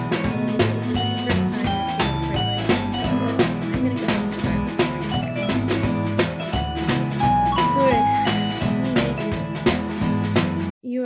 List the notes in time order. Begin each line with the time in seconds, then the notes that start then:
Already playing: B1 E2 B2 E3 G#3 D4 E4
0.12 E3 G#3 D4 E4 C#5, muted upright bass stroke, snare
0.24 B2 D#3 A3 B3 F#4, kick, snare
0.28 D#5
0.47 A3 B3 F#4, snare
0.59 A2 B2 D#3 A3 B3 F#4, snare, hi-hat pedal
0.82 A3 B3 F#4, snare
0.88 snare
0.94 G#2 D#3 A3 B3 F#4 F#5, kick, snare
1.16 A3 B3 F#4, snare
1.29 F#2 B2 D#3 A3 B3 F#4, snare, hi-hat pedal
1.51 A3 B3 F#4, muted upright bass stroke, snare
1.58 snare
1.64 E2 A2 E3 G3 C#4 E4 G5, kick, snare
1.87 G3 C#4 E4, snare
1.99 C#2 A2 E3 G3 C#4 E4 A5, snare, hi-hat pedal
2.22 G3 C#4 E4, snare
2.34 A1 E3 G3 C#4 E4 F#5, kick, snare
2.56 G3 C#4 E4 E5, snare
2.64 snare
2.69 G1 A2 E3 G3 C#4 E4 A5, snare, hi-hat pedal
2.91 G3 C#4 E4 F#5, snare
2.98 snare
3.04 G#1 E2 B2 E3 G#3 D4 E4 E5, kick, snare
3.26 E3 G#3 D4 E4, snare
3.39 B1 E2 B2 E3 G#3 D4 E4, snare, hi-hat pedal
3.61 E3 G#3 D4 E4, snare
3.73 G#1 E3 G#3 D4 E4, kick, snare
3.96 E3 G#3 D4 E4, muted upright bass stroke, snare
4.02 snare
4.08 A1 E2 B2 E3 G#3 D4 E4, snare, hi-hat pedal
4.31 E3 G#3 D4 E4, snare
4.37 snare
4.43 B1 E2 B2 E3 G#3 D4 E4, kick, snare
4.67 E3 G#3 D4 E4, snare
4.78 D2 E2 B2 E3 G#3 D4 E4, snare, hi-hat pedal
5.00 E3 G#3 D4 E4, snare
5.08 F#5, snare
5.12 B1 E3 G#3 D4 E4, kick, snare
5.23 E5
5.36 E3 G#3 D4 E4 D5, snare
5.43 E5
5.48 G#1 E2 B2 E3 G#3 D4 E4, snare, hi-hat pedal
5.70 E3 G#3 D4 E4 C#5, snare
5.81 E2 G#2 B2 E3 G#3 D4 E4 D5, kick, snare
6.05 E3 G#3 D4 E4, snare
6.17 E2 B2 E3 G#3 D4 E4, snare, hi-hat pedal
6.39 E3 G#3 D4 E4 E5, muted upright bass stroke, snare
6.47 snare
6.53 D2 E3 G#3 D4 E4 F#5, kick, snare
6.75 E3 G#3 D4 E4, snare
6.82 snare
6.87 C#2 E2 B2 E3 G#3 D4 E4, snare, hi-hat pedal
7.10 E3 G#3 D4 E4, snare
7.18 G#5, snare
7.23 B1 E2 B2 E3 G#3 D4 E4, kick, snare
7.45 E3 G#3 D4 E4, snare
7.52 C#6
7.56 F#1 E2 B2 E3 G#3 D4 E4 B5, snare, hi-hat pedal
7.79 E3 G#3 D4 E4, snare
7.86 snare
7.91 G#1 E3 G#3 D4 E4 G#5, kick, snare
8.13 E3 G#3 D4 E4, snare
8.25 A1 E2 B2 E3 G#3 D4 E4 F#5, snare, hi-hat pedal
8.49 E3 G#3 D4 E4, snare
8.55 snare
8.61 B1 E2 B2 E3 G#3 D4 E4 E5, kick, snare
8.84 G#3 D4 E4, snare
8.96 C#2 E2 B2 E3 G#3 D4 E4 D5, snare, hi-hat pedal
9.18 G#3 D4 E4 E5, muted upright bass stroke, snare
9.22 E3
9.31 D2 E3 G#3 D4 E4, kick, snare
9.53 E3 G#3 D4 E4, snare
9.66 E2 B2 E3 G#3 D4 E4, snare, hi-hat pedal
9.89 E3 G#3 D4 E4, snare
9.96 E2, snare
10.01 G#2 B2 E3 G#3 D4 E4, kick, snare
10.22 E3 G#3 D4 E4, snare
10.33 E2 F#2 B2 E3 G#3 D4 E4, snare, hi-hat pedal
10.56 E3 G#3 D4 E4, snare